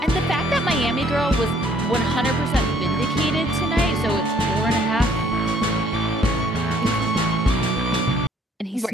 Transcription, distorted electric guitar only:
0.09 E2 B2 E3
0.69 E2 B2 E3
1.00 E2 B2 E3
1.30 E2 B2 E3
1.92 E2 B2 E3
2.23 E2 B2 E3
2.54 D3 A3 D4
3.15 D3 A3 D4
3.46 D3 A3 D4
3.76 D3 A3 D4
4.39 D3 A3 D4
4.69 D3 A3 D4
5.00 A2 E3 A3
5.62 A2 E3 A3
5.93 A2 E3 A3
6.23 A2 E3 A3
6.84 A2 E3 A3
7.15 A2 E3 A3
7.46 B2 F#3 B3
8.07 B2 F#3 B3

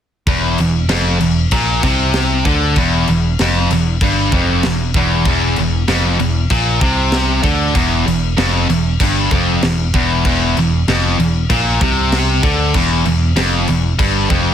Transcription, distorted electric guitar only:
0.28 E2
0.60 E2
0.89 F2
1.20 E2
1.53 A#2
1.84 C3
2.46 D3
2.78 E2
3.10 E2
3.41 F2
3.72 E2
4.03 G2
4.33 F2
4.66 E2
4.97 E2
5.28 E2
5.59 E2
5.89 F2
6.19 E2
6.51 A#2
6.82 C3
7.43 D3
7.74 E2
8.07 E2
8.38 F2
8.69 E2
9.01 G2
9.32 F2
9.63 E2
9.95 E2
10.26 E2
10.59 E2
10.89 F2
11.19 E2
11.50 A#2
11.82 C3
12.44 D3
12.75 E2
13.06 E2
13.36 F2
13.69 E2
13.99 G2
14.30 F2

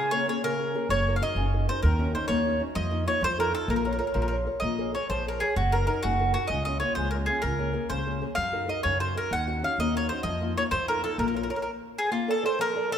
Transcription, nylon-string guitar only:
Already playing: C#3
0.12 A#3 C#4 G#4
0.28 A#3 C#4 G#4
0.44 C#3
0.59 A#3 C#4 G#4
0.74 A#3 C#4 G#4
0.91 F#3
1.07 D#4 F#4 A#4
1.21 D#4 F#4 A#4
1.36 C#3
1.53 D#4 F#4 A#4
1.69 D#4 F#4 A#4
1.84 D#3
1.99 C#4 D#4 F#4
2.15 C#4 D#4 F#4
2.29 A#3
2.45 C#4 D#4 F#4
2.59 C#4 D#4 F#4
2.75 F3
2.91 A#3 D#4 F4
3.06 A#3 D#4 F4
3.21 F3
3.37 D#4 F4 A4
3.52 D#4 F4 A4
3.69 A#3
3.85 F4 A#4 C#5
3.99 F4 A#4 C#5
4.14 F3
4.31 F4 A#4 C#5
4.46 F4 A#4 C#5
4.62 A#3
4.78 G#4 A#4 C#5
4.95 G#4 A#4 C#5
5.10 F3
5.27 G#4 A#4 C#5
5.41 G#4 A#4 C#5
5.57 F#3
5.72 D#4 F#4 A#4
5.87 D#4 F#4 A#4
6.03 C#3
6.19 D#4 F#4 A#4
6.34 D#4 F#4 A#4
6.49 C#3
6.66 A#3 C#4 F4
6.81 A#3 C#4 F4
6.97 G#3
7.13 A#3 C#4 F4
7.28 A#3 C#4 F4
7.43 C#3
7.58 A#3 C#4 G#4
7.73 A#3 C#4 G#4
7.89 C#3
8.06 A#3 C#4 G#4
8.21 A#3 C#4 G#4
8.37 F#3
8.52 D#4 F#4 A#4
8.67 D#4 F#4 A#4
8.83 C#3
9.00 D#4 F#4 A#4
9.16 D#4 F#4 A#4
9.30 D#3
9.47 C#4 D#4 F#4
9.62 C#4 D#4 F#4
9.80 A#3
9.94 C#4 D#4 F#4
10.11 C#4 D#4 F#4
10.25 F3
10.41 A#3 D#4 F4
10.57 A#3 D#4 F4
10.72 F3
10.88 D#4 F4 A4
11.03 D#4 F4 A4
11.18 A#3
11.34 F4 A#4 C#5
11.49 F4 A#4 C#5
12.11 A#3
12.28 A4 A#4 D5
12.43 A4 A#4 D5
12.59 F3
12.75 A4 A#4 D5
12.91 A4 A#4 D5

